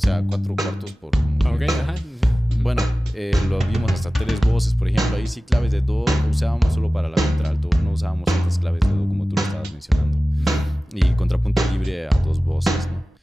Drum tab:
HH |x-x-x-x-x-x-x-x-|x-x-x-x---------|x---x-x-x---x---|x---x-x-x---x---|
SD |----r-------r---|----r---o-------|----o-------o---|----o-------o---|
T1 |----------------|----------oo----|----------------|----------------|
T2 |----------------|------------o---|----------------|----------------|
FT |----------------|--------------oo|----------------|----------------|
BD |o-------o-o-----|o-------o-------|o-------o-------|o-------o-------|

HH |x---x-x-x---x---|x---x-x-x---x---|
SD |----o-------o---|----o-------o---|
T1 |----------------|----------------|
T2 |----------------|----------------|
FT |----------------|----------------|
BD |o-------o-------|o-------o-------|